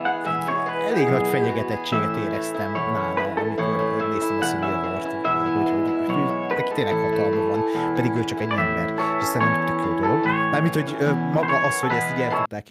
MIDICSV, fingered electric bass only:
0, 0, Header, 1, 2, 480
1, 0, Start_track
1, 0, Key_signature, 3, "major"
1, 0, Tempo, 416089
1, 290, Time_signature, 4, 2, 24, 8
1, 14370, End_track
2, 0, Start_track
2, 0, Title_t, "Fingered electric bass"
2, 0, Program_c, 0, 33
2, 303, Note_on_c, 0, 28, 78
2, 991, Note_off_c, 0, 28, 0
2, 1259, Note_on_c, 0, 35, 72
2, 1949, Note_off_c, 0, 35, 0
2, 2214, Note_on_c, 0, 33, 76
2, 2906, Note_off_c, 0, 33, 0
2, 3181, Note_on_c, 0, 28, 71
2, 3871, Note_off_c, 0, 28, 0
2, 4137, Note_on_c, 0, 33, 82
2, 4829, Note_off_c, 0, 33, 0
2, 5099, Note_on_c, 0, 28, 69
2, 5790, Note_off_c, 0, 28, 0
2, 6059, Note_on_c, 0, 28, 79
2, 6750, Note_off_c, 0, 28, 0
2, 7011, Note_on_c, 0, 35, 78
2, 7705, Note_off_c, 0, 35, 0
2, 7975, Note_on_c, 0, 33, 83
2, 8667, Note_off_c, 0, 33, 0
2, 8932, Note_on_c, 0, 28, 70
2, 9624, Note_off_c, 0, 28, 0
2, 9897, Note_on_c, 0, 33, 84
2, 10587, Note_off_c, 0, 33, 0
2, 10858, Note_on_c, 0, 40, 78
2, 11547, Note_off_c, 0, 40, 0
2, 11820, Note_on_c, 0, 33, 89
2, 12507, Note_off_c, 0, 33, 0
2, 12762, Note_on_c, 0, 40, 81
2, 13455, Note_off_c, 0, 40, 0
2, 13728, Note_on_c, 0, 28, 90
2, 14370, Note_off_c, 0, 28, 0
2, 14370, End_track
0, 0, End_of_file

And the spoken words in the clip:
egy elég nagy fenyegetettséget éreztem nála, amikor néztem a Civil War-t, hogy, hogy, hogy neki tényleg hatalma van, pedig ő csak egy ember, és szerintem egy tök jó dolog. Mármint, hogy maga az, hogy ezt így el tudták